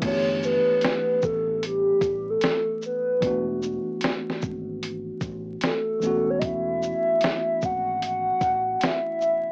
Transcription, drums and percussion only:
0, 0, Header, 1, 2, 480
1, 0, Start_track
1, 0, Tempo, 800000
1, 11, Time_signature, 4, 2, 24, 8
1, 5711, End_track
2, 0, Start_track
2, 0, Title_t, "Drums"
2, 10, Note_on_c, 9, 42, 79
2, 12, Note_on_c, 9, 36, 104
2, 12, Note_on_c, 9, 49, 95
2, 70, Note_off_c, 9, 42, 0
2, 72, Note_off_c, 9, 36, 0
2, 72, Note_off_c, 9, 49, 0
2, 256, Note_on_c, 9, 82, 43
2, 316, Note_off_c, 9, 82, 0
2, 487, Note_on_c, 9, 42, 60
2, 507, Note_on_c, 9, 38, 110
2, 547, Note_off_c, 9, 42, 0
2, 567, Note_off_c, 9, 38, 0
2, 732, Note_on_c, 9, 82, 47
2, 738, Note_on_c, 9, 36, 83
2, 792, Note_off_c, 9, 82, 0
2, 798, Note_off_c, 9, 36, 0
2, 978, Note_on_c, 9, 42, 70
2, 1038, Note_off_c, 9, 42, 0
2, 1207, Note_on_c, 9, 36, 87
2, 1209, Note_on_c, 9, 42, 44
2, 1209, Note_on_c, 9, 82, 44
2, 1267, Note_off_c, 9, 36, 0
2, 1269, Note_off_c, 9, 42, 0
2, 1269, Note_off_c, 9, 82, 0
2, 1447, Note_on_c, 9, 42, 62
2, 1462, Note_on_c, 9, 38, 102
2, 1507, Note_off_c, 9, 42, 0
2, 1522, Note_off_c, 9, 38, 0
2, 1691, Note_on_c, 9, 82, 42
2, 1751, Note_off_c, 9, 82, 0
2, 1932, Note_on_c, 9, 36, 110
2, 1932, Note_on_c, 9, 42, 84
2, 1992, Note_off_c, 9, 36, 0
2, 1992, Note_off_c, 9, 42, 0
2, 2175, Note_on_c, 9, 82, 45
2, 2235, Note_off_c, 9, 82, 0
2, 2406, Note_on_c, 9, 42, 64
2, 2425, Note_on_c, 9, 38, 111
2, 2466, Note_off_c, 9, 42, 0
2, 2485, Note_off_c, 9, 38, 0
2, 2578, Note_on_c, 9, 38, 34
2, 2638, Note_off_c, 9, 38, 0
2, 2651, Note_on_c, 9, 82, 47
2, 2657, Note_on_c, 9, 36, 79
2, 2711, Note_off_c, 9, 82, 0
2, 2717, Note_off_c, 9, 36, 0
2, 2897, Note_on_c, 9, 42, 72
2, 2957, Note_off_c, 9, 42, 0
2, 3126, Note_on_c, 9, 36, 83
2, 3126, Note_on_c, 9, 42, 44
2, 3126, Note_on_c, 9, 82, 44
2, 3186, Note_off_c, 9, 36, 0
2, 3186, Note_off_c, 9, 42, 0
2, 3186, Note_off_c, 9, 82, 0
2, 3366, Note_on_c, 9, 42, 62
2, 3381, Note_on_c, 9, 38, 101
2, 3426, Note_off_c, 9, 42, 0
2, 3441, Note_off_c, 9, 38, 0
2, 3611, Note_on_c, 9, 82, 39
2, 3671, Note_off_c, 9, 82, 0
2, 3848, Note_on_c, 9, 42, 85
2, 3850, Note_on_c, 9, 36, 108
2, 3908, Note_off_c, 9, 42, 0
2, 3910, Note_off_c, 9, 36, 0
2, 4095, Note_on_c, 9, 82, 44
2, 4155, Note_off_c, 9, 82, 0
2, 4325, Note_on_c, 9, 42, 58
2, 4345, Note_on_c, 9, 38, 104
2, 4385, Note_off_c, 9, 42, 0
2, 4405, Note_off_c, 9, 38, 0
2, 4572, Note_on_c, 9, 82, 49
2, 4577, Note_on_c, 9, 36, 72
2, 4632, Note_off_c, 9, 82, 0
2, 4637, Note_off_c, 9, 36, 0
2, 4815, Note_on_c, 9, 42, 71
2, 4875, Note_off_c, 9, 42, 0
2, 5046, Note_on_c, 9, 36, 92
2, 5047, Note_on_c, 9, 42, 42
2, 5047, Note_on_c, 9, 82, 43
2, 5106, Note_off_c, 9, 36, 0
2, 5107, Note_off_c, 9, 42, 0
2, 5107, Note_off_c, 9, 82, 0
2, 5286, Note_on_c, 9, 42, 63
2, 5301, Note_on_c, 9, 38, 102
2, 5346, Note_off_c, 9, 42, 0
2, 5361, Note_off_c, 9, 38, 0
2, 5528, Note_on_c, 9, 82, 42
2, 5588, Note_off_c, 9, 82, 0
2, 5711, End_track
0, 0, End_of_file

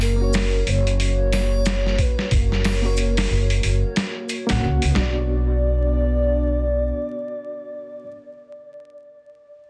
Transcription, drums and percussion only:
0, 0, Header, 1, 2, 480
1, 0, Start_track
1, 0, Key_signature, 2, "minor"
1, 0, Tempo, 659341
1, 1688, Time_signature, 4, 2, 24, 8
1, 7056, End_track
2, 0, Start_track
2, 0, Title_t, "Drums"
2, 6, Note_on_c, 9, 81, 62
2, 9, Note_on_c, 9, 46, 66
2, 79, Note_off_c, 9, 81, 0
2, 82, Note_off_c, 9, 46, 0
2, 243, Note_on_c, 9, 82, 83
2, 249, Note_on_c, 9, 46, 77
2, 255, Note_on_c, 9, 38, 116
2, 316, Note_off_c, 9, 82, 0
2, 322, Note_off_c, 9, 46, 0
2, 328, Note_off_c, 9, 38, 0
2, 487, Note_on_c, 9, 46, 70
2, 560, Note_off_c, 9, 46, 0
2, 632, Note_on_c, 9, 42, 45
2, 705, Note_off_c, 9, 42, 0
2, 726, Note_on_c, 9, 46, 96
2, 799, Note_off_c, 9, 46, 0
2, 964, Note_on_c, 9, 46, 72
2, 969, Note_on_c, 9, 81, 85
2, 970, Note_on_c, 9, 38, 46
2, 1037, Note_off_c, 9, 46, 0
2, 1042, Note_off_c, 9, 81, 0
2, 1043, Note_off_c, 9, 38, 0
2, 1205, Note_on_c, 9, 82, 76
2, 1206, Note_on_c, 9, 46, 83
2, 1212, Note_on_c, 9, 38, 108
2, 1278, Note_off_c, 9, 82, 0
2, 1279, Note_off_c, 9, 46, 0
2, 1284, Note_off_c, 9, 38, 0
2, 1358, Note_on_c, 9, 38, 39
2, 1431, Note_off_c, 9, 38, 0
2, 1445, Note_on_c, 9, 36, 95
2, 1445, Note_on_c, 9, 46, 69
2, 1518, Note_off_c, 9, 36, 0
2, 1518, Note_off_c, 9, 46, 0
2, 1593, Note_on_c, 9, 38, 45
2, 1666, Note_off_c, 9, 38, 0
2, 1683, Note_on_c, 9, 46, 94
2, 1685, Note_on_c, 9, 36, 112
2, 1756, Note_off_c, 9, 46, 0
2, 1758, Note_off_c, 9, 36, 0
2, 1835, Note_on_c, 9, 38, 37
2, 1908, Note_off_c, 9, 38, 0
2, 1925, Note_on_c, 9, 46, 71
2, 1926, Note_on_c, 9, 81, 64
2, 1931, Note_on_c, 9, 38, 105
2, 1998, Note_off_c, 9, 46, 0
2, 1999, Note_off_c, 9, 81, 0
2, 2004, Note_off_c, 9, 38, 0
2, 2162, Note_on_c, 9, 82, 80
2, 2167, Note_on_c, 9, 46, 64
2, 2235, Note_off_c, 9, 82, 0
2, 2240, Note_off_c, 9, 46, 0
2, 2309, Note_on_c, 9, 46, 76
2, 2315, Note_on_c, 9, 38, 106
2, 2382, Note_off_c, 9, 46, 0
2, 2388, Note_off_c, 9, 38, 0
2, 2549, Note_on_c, 9, 46, 60
2, 2621, Note_off_c, 9, 46, 0
2, 2645, Note_on_c, 9, 46, 83
2, 2717, Note_off_c, 9, 46, 0
2, 2884, Note_on_c, 9, 46, 85
2, 2890, Note_on_c, 9, 38, 111
2, 2957, Note_off_c, 9, 46, 0
2, 2963, Note_off_c, 9, 38, 0
2, 3125, Note_on_c, 9, 46, 58
2, 3125, Note_on_c, 9, 82, 72
2, 3198, Note_off_c, 9, 46, 0
2, 3198, Note_off_c, 9, 82, 0
2, 3268, Note_on_c, 9, 46, 75
2, 3274, Note_on_c, 9, 38, 98
2, 3341, Note_off_c, 9, 46, 0
2, 3347, Note_off_c, 9, 38, 0
2, 3509, Note_on_c, 9, 46, 65
2, 3582, Note_off_c, 9, 46, 0
2, 3604, Note_on_c, 9, 43, 105
2, 3610, Note_on_c, 9, 38, 112
2, 3677, Note_off_c, 9, 43, 0
2, 3683, Note_off_c, 9, 38, 0
2, 7056, End_track
0, 0, End_of_file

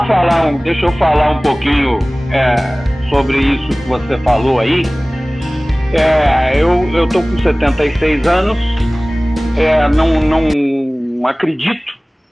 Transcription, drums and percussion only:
0, 0, Header, 1, 2, 480
1, 0, Start_track
1, 0, Key_signature, -3, "minor"
1, 0, Tempo, 566038
1, 1702, Time_signature, 4, 2, 24, 8
1, 8934, End_track
2, 0, Start_track
2, 0, Title_t, "Drums"
2, 260, Note_on_c, 9, 54, 62
2, 262, Note_on_c, 9, 42, 69
2, 264, Note_on_c, 9, 38, 100
2, 345, Note_off_c, 9, 54, 0
2, 347, Note_off_c, 9, 42, 0
2, 349, Note_off_c, 9, 38, 0
2, 742, Note_on_c, 9, 36, 71
2, 746, Note_on_c, 9, 42, 81
2, 827, Note_off_c, 9, 36, 0
2, 831, Note_off_c, 9, 42, 0
2, 983, Note_on_c, 9, 36, 74
2, 1067, Note_off_c, 9, 36, 0
2, 1222, Note_on_c, 9, 38, 115
2, 1222, Note_on_c, 9, 54, 71
2, 1223, Note_on_c, 9, 42, 67
2, 1307, Note_off_c, 9, 38, 0
2, 1307, Note_off_c, 9, 54, 0
2, 1308, Note_off_c, 9, 42, 0
2, 1464, Note_on_c, 9, 36, 74
2, 1549, Note_off_c, 9, 36, 0
2, 1703, Note_on_c, 9, 36, 91
2, 1705, Note_on_c, 9, 51, 60
2, 1788, Note_off_c, 9, 36, 0
2, 1790, Note_off_c, 9, 51, 0
2, 2180, Note_on_c, 9, 54, 67
2, 2182, Note_on_c, 9, 51, 58
2, 2184, Note_on_c, 9, 38, 121
2, 2265, Note_off_c, 9, 54, 0
2, 2267, Note_off_c, 9, 51, 0
2, 2268, Note_off_c, 9, 38, 0
2, 2425, Note_on_c, 9, 36, 93
2, 2510, Note_off_c, 9, 36, 0
2, 2663, Note_on_c, 9, 36, 87
2, 2667, Note_on_c, 9, 51, 59
2, 2748, Note_off_c, 9, 36, 0
2, 2752, Note_off_c, 9, 51, 0
2, 2903, Note_on_c, 9, 36, 80
2, 2988, Note_off_c, 9, 36, 0
2, 3146, Note_on_c, 9, 38, 108
2, 3146, Note_on_c, 9, 54, 68
2, 3147, Note_on_c, 9, 51, 62
2, 3231, Note_off_c, 9, 38, 0
2, 3231, Note_off_c, 9, 54, 0
2, 3232, Note_off_c, 9, 51, 0
2, 3626, Note_on_c, 9, 36, 81
2, 3626, Note_on_c, 9, 51, 68
2, 3711, Note_off_c, 9, 36, 0
2, 3711, Note_off_c, 9, 51, 0
2, 4104, Note_on_c, 9, 54, 62
2, 4106, Note_on_c, 9, 51, 60
2, 4108, Note_on_c, 9, 38, 107
2, 4189, Note_off_c, 9, 54, 0
2, 4191, Note_off_c, 9, 51, 0
2, 4193, Note_off_c, 9, 38, 0
2, 4592, Note_on_c, 9, 51, 66
2, 4677, Note_off_c, 9, 51, 0
2, 4828, Note_on_c, 9, 36, 83
2, 4913, Note_off_c, 9, 36, 0
2, 5069, Note_on_c, 9, 38, 123
2, 5069, Note_on_c, 9, 54, 73
2, 5070, Note_on_c, 9, 51, 67
2, 5153, Note_off_c, 9, 54, 0
2, 5154, Note_off_c, 9, 38, 0
2, 5155, Note_off_c, 9, 51, 0
2, 5308, Note_on_c, 9, 36, 86
2, 5393, Note_off_c, 9, 36, 0
2, 5548, Note_on_c, 9, 36, 93
2, 5550, Note_on_c, 9, 51, 59
2, 5632, Note_off_c, 9, 36, 0
2, 5635, Note_off_c, 9, 51, 0
2, 6024, Note_on_c, 9, 54, 65
2, 6025, Note_on_c, 9, 51, 60
2, 6027, Note_on_c, 9, 38, 112
2, 6108, Note_off_c, 9, 54, 0
2, 6110, Note_off_c, 9, 51, 0
2, 6112, Note_off_c, 9, 38, 0
2, 6267, Note_on_c, 9, 36, 114
2, 6352, Note_off_c, 9, 36, 0
2, 6505, Note_on_c, 9, 36, 82
2, 6508, Note_on_c, 9, 51, 69
2, 6590, Note_off_c, 9, 36, 0
2, 6593, Note_off_c, 9, 51, 0
2, 6745, Note_on_c, 9, 36, 88
2, 6830, Note_off_c, 9, 36, 0
2, 6984, Note_on_c, 9, 38, 125
2, 6984, Note_on_c, 9, 54, 73
2, 6985, Note_on_c, 9, 51, 68
2, 7069, Note_off_c, 9, 38, 0
2, 7069, Note_off_c, 9, 54, 0
2, 7070, Note_off_c, 9, 51, 0
2, 7463, Note_on_c, 9, 36, 97
2, 7463, Note_on_c, 9, 51, 63
2, 7548, Note_off_c, 9, 36, 0
2, 7548, Note_off_c, 9, 51, 0
2, 7938, Note_on_c, 9, 54, 63
2, 7940, Note_on_c, 9, 51, 56
2, 7942, Note_on_c, 9, 38, 100
2, 8023, Note_off_c, 9, 54, 0
2, 8025, Note_off_c, 9, 51, 0
2, 8027, Note_off_c, 9, 38, 0
2, 8422, Note_on_c, 9, 36, 78
2, 8426, Note_on_c, 9, 51, 63
2, 8507, Note_off_c, 9, 36, 0
2, 8511, Note_off_c, 9, 51, 0
2, 8664, Note_on_c, 9, 36, 84
2, 8748, Note_off_c, 9, 36, 0
2, 8903, Note_on_c, 9, 38, 119
2, 8903, Note_on_c, 9, 54, 73
2, 8905, Note_on_c, 9, 51, 69
2, 8934, Note_off_c, 9, 38, 0
2, 8934, Note_off_c, 9, 51, 0
2, 8934, Note_off_c, 9, 54, 0
2, 8934, End_track
0, 0, End_of_file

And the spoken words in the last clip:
eu, falar um, deixa eu falar um pouquinho é, sobre isso que você falou aí. É, eu estou com 76 anos, é, não, não acredito,